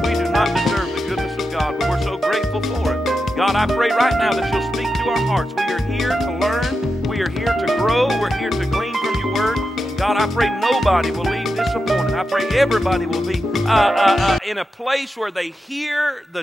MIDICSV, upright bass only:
0, 0, Header, 1, 2, 480
1, 0, Start_track
1, 0, Key_signature, -3, "major"
1, 0, Tempo, 418994
1, 879, Time_signature, 4, 2, 24, 8
1, 16476, End_track
2, 0, Start_track
2, 0, Title_t, "Upright bass"
2, 0, Program_c, 0, 32
2, 49, Note_on_c, 0, 39, 89
2, 337, Note_off_c, 0, 39, 0
2, 406, Note_on_c, 0, 34, 89
2, 793, Note_off_c, 0, 34, 0
2, 878, Note_on_c, 0, 39, 74
2, 1172, Note_off_c, 0, 39, 0
2, 1238, Note_on_c, 0, 34, 75
2, 1919, Note_off_c, 0, 34, 0
2, 2071, Note_on_c, 0, 36, 80
2, 2268, Note_off_c, 0, 36, 0
2, 2790, Note_on_c, 0, 32, 75
2, 3086, Note_off_c, 0, 32, 0
2, 3157, Note_on_c, 0, 39, 78
2, 3836, Note_off_c, 0, 39, 0
2, 3988, Note_on_c, 0, 29, 86
2, 4184, Note_off_c, 0, 29, 0
2, 4707, Note_on_c, 0, 39, 90
2, 5003, Note_off_c, 0, 39, 0
2, 5066, Note_on_c, 0, 34, 79
2, 5749, Note_off_c, 0, 34, 0
2, 5905, Note_on_c, 0, 36, 78
2, 6101, Note_off_c, 0, 36, 0
2, 6627, Note_on_c, 0, 32, 81
2, 6922, Note_off_c, 0, 32, 0
2, 6988, Note_on_c, 0, 39, 80
2, 7670, Note_off_c, 0, 39, 0
2, 7819, Note_on_c, 0, 29, 84
2, 8017, Note_off_c, 0, 29, 0
2, 8553, Note_on_c, 0, 39, 75
2, 8846, Note_off_c, 0, 39, 0
2, 8904, Note_on_c, 0, 34, 83
2, 9589, Note_off_c, 0, 34, 0
2, 9752, Note_on_c, 0, 36, 81
2, 9947, Note_off_c, 0, 36, 0
2, 10471, Note_on_c, 0, 32, 75
2, 10766, Note_off_c, 0, 32, 0
2, 10829, Note_on_c, 0, 39, 69
2, 11514, Note_off_c, 0, 39, 0
2, 11673, Note_on_c, 0, 29, 85
2, 11869, Note_off_c, 0, 29, 0
2, 12404, Note_on_c, 0, 39, 87
2, 12695, Note_off_c, 0, 39, 0
2, 12767, Note_on_c, 0, 34, 83
2, 13446, Note_off_c, 0, 34, 0
2, 13599, Note_on_c, 0, 36, 91
2, 13793, Note_off_c, 0, 36, 0
2, 14322, Note_on_c, 0, 34, 87
2, 14615, Note_off_c, 0, 34, 0
2, 14681, Note_on_c, 0, 41, 85
2, 15362, Note_off_c, 0, 41, 0
2, 15512, Note_on_c, 0, 32, 88
2, 15709, Note_off_c, 0, 32, 0
2, 16241, Note_on_c, 0, 34, 88
2, 16476, Note_off_c, 0, 34, 0
2, 16476, End_track
0, 0, End_of_file